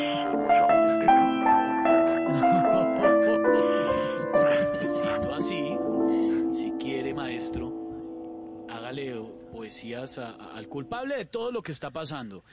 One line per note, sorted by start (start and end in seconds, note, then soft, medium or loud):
0.00 0.73 D3 soft
0.00 0.28 D4 soft
0.00 0.31 F5 medium
0.33 0.67 A3 soft
0.33 0.68 D4 soft
0.49 0.69 F5 medium
0.69 1.07 A2 soft
0.69 1.08 E5 medium
1.08 1.83 C4 soft
1.08 1.83 E4 soft
1.08 1.48 G5 medium
1.46 1.85 A5 medium
1.85 2.25 E2 soft
1.85 2.45 E5 medium
2.26 2.61 C4 soft
2.26 2.62 E4 soft
2.43 2.64 F5 medium
2.65 3.01 A3 soft
2.65 3.01 C4 soft
2.65 3.02 E4 soft
2.65 3.04 E5 medium
3.03 3.44 A2 soft
3.03 3.44 D5 medium
3.44 4.31 D4 soft
3.44 4.32 F4 soft
3.44 3.88 B4 medium
3.87 4.34 C5 soft
4.34 4.82 D3 soft
4.34 5.37 D5 medium
4.84 5.34 D4 soft
4.84 5.35 F4 soft
5.38 5.85 A3 soft
5.38 5.98 D4 soft
5.38 5.98 F4 soft
5.71 9.08 A1 soft
5.76 9.13 E2 soft
5.82 9.19 E3 soft
5.87 9.23 A3 soft
5.92 9.29 C4 soft
5.97 9.34 E4 soft
5.97 9.37 A4 soft